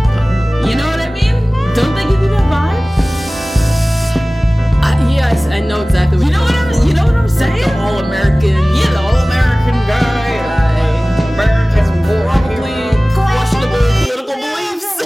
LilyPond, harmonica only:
\new Staff \with { instrumentName = "Harmonica" } { \time 4/4 \key a \minor \tempo 4 = 102 d''16 e''8 d''16 e''8 r4 d''4 e''16 d''16 | a'8 g'4 e'8 e'2~ | e'4 r2. | r2 r8 d''4 e''16 d''16 |
a'8 g'4 e'8 e'2~ | e'4 r4 c''8 a'8 d''8 e''8 | }